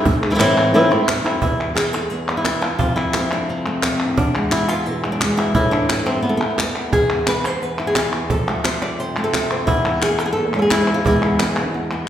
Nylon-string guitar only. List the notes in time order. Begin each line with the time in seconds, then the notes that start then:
0.06 muted nylon-string guitar stroke
0.30 E3 A3 C4 E4
0.35 E3 A3 C4 E4
0.40 A2 E3 A3 C4 E4
0.74 A2 E3 A3 C4 E4
0.91 A3 C4 E4
1.08 muted nylon-string guitar stroke
1.25 A3 C4 E4
1.42 E2 E4
1.75 G#4
1.93 A4
2.10 E2 G#4
2.30 B3
2.37 E4
2.47 B3
2.62 F4
2.79 F2 F3 A3 F4
2.83 C4
2.96 E4
3.17 C4
3.33 D4
3.49 C3 C4
3.67 A3
4.17 E2 D4
4.36 G#3
4.52 E4
4.69 F4
4.86 B2 E4
5.05 G#3
5.12 D4
5.23 G#3
5.37 E4
5.55 A2 E3 A3 E4
5.71 D4
5.91 A3
6.06 C4
6.22 E2 B3
6.29 A3
6.37 B3
6.60 A3
6.93 E2 G#4
7.11 E4
7.28 B4
7.45 C5
7.62 E2 B4
7.79 E4
7.87 G#4
8.14 E2
8.30 F3 A4
8.49 A3
8.65 C5
8.82 D5
8.99 C3 C5
9.18 A3
9.24 A4
9.51 C5
9.67 E2 E4
9.86 B3
10.02 G#4
10.19 A4
10.26 G#4
10.33 A4
10.37 E2
10.54 G#3
10.59 G#4 A4
10.71 E4
10.94 F4
11.05 E2 G#3 B3 E4
11.24 B3
11.58 B3
11.74 E2
11.92 B3